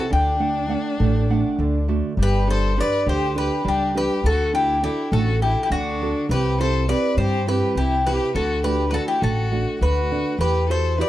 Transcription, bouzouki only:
0.00 0.12 A4 medium
0.13 1.85 G4 medium
2.23 2.50 B4 medium
2.50 2.79 C5 medium
2.81 3.06 D5 loud
3.09 3.35 C5 medium
3.38 3.67 B4 medium
3.68 3.94 G4 medium
3.98 4.24 B4 medium
4.26 4.53 A4 medium
4.55 4.82 G4 medium
4.84 5.11 G4 medium
5.13 5.40 A4 medium
5.42 5.62 G4 medium
5.63 5.71 G4 medium
5.72 6.26 F#4 medium
6.31 6.58 B4 medium
6.61 6.88 C5 medium
6.89 7.16 D5 medium
7.18 7.45 C5 medium
7.49 7.78 B4 medium
7.77 8.08 G4 medium
8.07 8.34 B4 medium
8.36 8.63 A4 medium
8.64 8.89 B4 medium
8.91 9.08 A4 medium
8.91 8.94 B4 medium
9.08 9.23 G4 medium
9.23 9.78 A4 medium
9.82 10.37 B4 medium
10.41 10.68 B4 medium
10.71 10.98 C5 medium
11.01 11.08 D5 medium

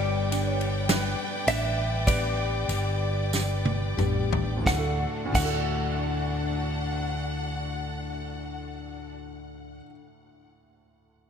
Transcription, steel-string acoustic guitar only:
0.00 2.06 G2 medium
0.00 3.26 D3 medium
0.00 2.05 G3 medium
0.00 2.06 B3 medium
0.00 2.08 D4 medium
0.00 2.07 G4 medium
2.06 3.98 G3 medium
2.06 3.98 B3 medium
2.06 3.98 D4 medium
2.06 3.96 G4 medium
3.97 4.63 G3 medium
3.97 4.66 B3 medium
3.97 4.66 D4 medium
3.97 4.66 G4 medium
4.64 5.32 D3 medium
4.64 5.35 A3 medium
4.69 5.37 D4 medium
4.69 5.39 F#4 loud
5.32 9.81 D3 medium
5.32 9.85 A3 medium
5.37 9.86 D4 medium
5.37 9.89 F#4 medium

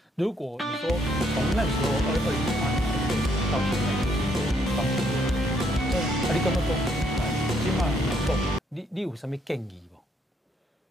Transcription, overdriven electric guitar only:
0.60 0.72 D4 medium
0.60 0.73 D5 medium
0.73 1.03 D4 medium
0.73 1.06 D5 medium
1.07 1.21 C4 medium
1.07 1.22 C5 medium
1.21 1.50 B3 medium
1.21 1.54 B4 medium
1.54 2.12 A3 medium
1.54 2.18 A4 medium
2.16 2.44 D4 medium
2.16 2.47 D5 medium
2.49 3.06 F#4 medium
2.49 3.10 F#5 medium
3.11 3.24 D4 medium
3.11 3.24 D5 medium
3.25 3.54 D4 medium
3.25 3.55 D5 loud
3.56 3.70 C4 medium
3.56 3.72 C5 medium
3.71 4.00 B3 medium
3.71 4.03 B4 medium
4.03 4.62 D4 medium
4.03 4.67 D5 medium
4.67 4.96 C4 medium
4.67 4.98 C5 loud
4.99 5.53 C4 medium
4.99 5.53 C5 loud
5.58 5.61 D5 medium
5.62 5.76 E4 medium
5.62 5.77 E5 loud
5.77 6.06 F#4 medium
5.77 6.09 F#5 loud
6.09 6.23 A4 medium
6.09 6.23 A5 loud
6.23 6.46 F#4 medium
6.23 6.47 F#5 loud
6.48 6.84 E4 medium
6.48 6.87 E5 medium
6.87 7.16 F#4 medium
6.87 7.16 F#5 medium
7.17 7.47 F#4 medium
7.17 7.46 F#5 medium
8.11 8.26 D4 medium
8.11 8.25 D5 medium
8.26 8.56 D4 medium
8.26 8.58 D5 loud

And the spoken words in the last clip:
如果你说从那时候二二零一八年的北农到现在，其实都方兴未艾嘛，哈。对。啊，你干嘛讲？那今嘛来讲，你你有什么建议不？